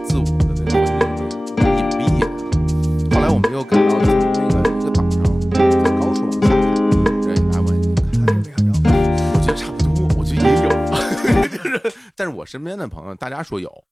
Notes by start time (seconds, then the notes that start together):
Already playing: A#3 D4 F4 G4
0.10 D#2, kick, closed hi-hat
0.26 cabasa
0.40 kick, cabasa
0.56 cabasa
0.66 A#3 D4, closed hi-hat
0.72 F4 G4
0.86 cabasa
1.01 cross-stick, cabasa
1.17 cabasa
1.31 closed hi-hat
1.47 cabasa
1.57 A#3 D4, kick, cabasa
1.63 F4 G4
1.77 cabasa
1.92 closed hi-hat
2.07 D#2, kick, cabasa
2.22 cross-stick, cabasa
2.38 cabasa
2.52 D#2, kick, closed hi-hat
2.69 cabasa
2.83 cabasa
2.99 cabasa
3.11 A#3 D4 F4 G4, kick, closed hi-hat
3.28 G2, cabasa
3.44 cross-stick, cabasa
3.60 cabasa
3.71 G#3 C4 D#4 G4, closed hi-hat
3.90 cabasa
4.00 G#3 C4, kick
4.05 D#4 G4, cabasa
4.20 cabasa
4.35 closed hi-hat
4.50 F2, kick, cabasa
4.65 cross-stick, cabasa
4.81 cabasa
4.94 F2, kick, closed hi-hat
5.11 cabasa
5.25 kick, cabasa
5.41 cabasa
5.51 G#3 C4, closed hi-hat
5.57 D#4 G4
5.71 cabasa
5.85 cross-stick, cabasa
6.01 cabasa
6.16 closed hi-hat
6.32 cabasa
6.42 G#3 C4
6.46 D#4, kick, cabasa
6.50 G4
6.62 cabasa
6.76 closed hi-hat
6.92 F2, kick, cabasa
7.06 cross-stick, cabasa
7.22 cabasa
7.36 F2, kick, closed hi-hat
7.53 cabasa
7.67 cabasa
7.83 cabasa
7.97 kick, closed hi-hat
8.13 A#2, cabasa
8.27 G#2, cross-stick, cabasa
8.44 cabasa
8.58 G#2, closed hi-hat
8.74 D#2, cabasa
8.85 A#3 D4, cabasa
8.89 F4 G4, kick
9.04 cabasa
9.18 closed hi-hat
9.34 D#2, kick, cabasa
9.48 cross-stick, cabasa
9.65 cabasa
9.79 D#2, kick, closed hi-hat
9.96 cabasa
10.10 kick, cabasa
10.26 cabasa
10.36 A#3 D4, closed hi-hat
10.42 F4 G4
10.56 cabasa
10.70 cross-stick, cabasa
10.86 cabasa
11.01 closed hi-hat
11.17 cabasa
11.28 A#3 D4, kick, cabasa
11.33 F4 G4